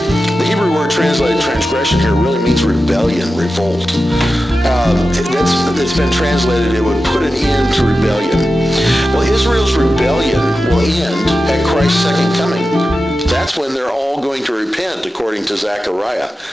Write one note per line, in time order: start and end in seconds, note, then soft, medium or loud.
0.00 0.12 G4 medium
0.07 1.14 A2 medium
0.07 0.41 F3 soft
0.07 0.42 D4 medium
0.07 0.43 E4 medium
0.07 0.44 A4 medium
0.12 1.16 A4 medium
0.42 0.99 F3 medium
0.42 0.98 D4 medium
0.42 0.97 E4 medium
0.42 0.97 A4 medium
0.98 1.37 D3 medium
0.98 1.36 F3 medium
0.98 1.36 D4 medium
0.98 1.36 E4 medium
0.98 1.36 A4 medium
1.18 1.48 D2 medium
1.18 1.54 A4 loud
1.38 1.92 D4 soft
1.38 1.92 E4 soft
1.55 1.85 E2 medium
1.55 2.61 A#4 medium
1.91 2.21 D2 medium
1.91 2.46 F3 soft
1.91 2.46 A#3 medium
1.91 2.46 D4 soft
1.91 2.45 A#4 medium
2.46 2.92 D2 medium
2.46 3.02 D3 soft
2.46 2.99 F3 medium
2.46 3.01 A#3 medium
2.46 3.02 D4 medium
2.46 3.01 A#4 medium
3.01 4.08 F2 medium
3.01 3.37 F3 medium
3.01 3.38 A#3 medium
3.01 3.39 D4 medium
3.01 3.39 A#4 medium
3.38 3.93 F3 medium
3.38 3.93 A#3 medium
3.38 3.93 D4 medium
3.38 3.93 A#4 medium
3.94 4.31 D3 soft
3.94 4.31 F3 soft
3.94 4.31 A#3 medium
3.94 4.30 D4 medium
3.94 4.29 A#4 medium
4.12 4.42 A#1 medium
4.12 4.22 A#4 medium
4.30 4.85 A#3 soft
4.30 4.86 D4 soft
4.30 4.85 A#4 soft
4.48 4.78 C2 medium
4.48 5.24 F4 medium
4.85 5.15 F1 medium
4.85 5.40 F3 soft
4.85 5.39 C4 soft
4.85 5.38 F4 medium
4.85 5.38 A4 medium
5.24 5.79 G4 medium
5.39 5.85 F1 medium
5.39 5.92 F3 medium
5.39 5.93 C4 medium
5.39 5.94 F4 medium
5.39 5.94 A4 medium
5.79 5.97 F4 medium
5.94 7.00 C2 medium
5.94 6.29 F3 medium
5.94 6.30 C4 medium
5.94 6.31 F4 medium
5.94 7.02 F4 medium
5.94 6.31 A4 medium
6.30 6.85 F3 medium
6.30 6.85 C4 medium
6.30 6.85 F4 medium
6.30 6.83 A4 medium
6.85 7.23 F3 soft
6.85 7.23 C4 medium
6.85 7.23 F4 medium
6.85 7.21 A4 medium
7.04 7.34 F1 medium
7.04 7.16 C5 medium
7.22 7.75 C4 soft
7.22 7.78 F4 soft
7.22 7.77 A4 soft
7.42 7.72 G1 medium
7.42 8.14 G4 medium
7.76 8.08 E1 medium
7.76 8.31 G3 soft
7.76 8.31 C4 soft
7.76 8.30 E4 medium
7.76 8.30 G4 medium
8.15 8.84 A4 loud
8.31 8.87 E1 medium
8.31 8.88 E3 medium
8.31 8.86 G3 medium
8.31 8.87 C4 medium
8.31 8.87 E4 medium
8.31 8.87 G4 medium
8.87 9.97 C2 medium
8.87 9.21 G3 medium
8.87 9.23 C4 medium
8.87 9.24 E4 medium
8.87 10.00 G4 loud
8.87 9.25 G4 medium
9.22 9.78 G3 medium
9.22 9.78 C4 soft
9.22 9.77 E4 medium
9.22 9.77 G4 medium
9.78 10.16 E3 soft
9.78 10.16 G3 medium
9.78 10.16 C4 medium
9.78 10.15 E4 medium
9.78 10.13 G4 medium
9.96 10.27 G1 medium
9.96 10.34 A4 medium
10.14 10.71 C4 soft
10.14 10.71 E4 soft
10.14 10.70 G4 soft
10.33 10.63 A1 medium
10.33 10.53 G4 medium
10.54 10.71 E4 medium
10.70 11.00 D2 medium
10.70 11.25 F3 soft
10.70 11.25 D4 medium
10.70 11.24 E4 medium
10.70 10.82 A4 medium
10.70 11.24 A4 medium
11.10 11.27 F4 medium
11.25 11.70 D2 medium
11.25 11.81 D3 soft
11.25 11.78 F3 medium
11.25 11.79 D4 medium
11.25 11.80 E4 medium
11.25 11.46 G4 medium
11.25 11.80 A4 medium
11.46 11.79 A4 medium
11.79 12.85 A2 medium
11.79 12.15 F3 medium
11.79 12.16 D4 medium
11.79 12.17 E4 medium
11.79 12.17 A4 medium
11.84 12.57 G4 medium
12.16 12.71 F3 medium
12.16 12.71 D4 medium
12.16 12.71 E4 medium
12.16 12.70 A4 medium
12.56 12.73 A4 medium
12.71 13.09 D3 medium
12.71 13.09 F3 medium
12.71 13.08 D4 medium
12.71 13.09 E4 medium
12.71 12.92 G4 medium
12.71 13.06 A4 medium
12.89 13.19 D2 medium
12.89 13.29 A4 medium
13.07 13.47 D4 soft
13.07 13.47 A4 soft
13.25 13.47 E2 medium
13.25 13.47 F4 medium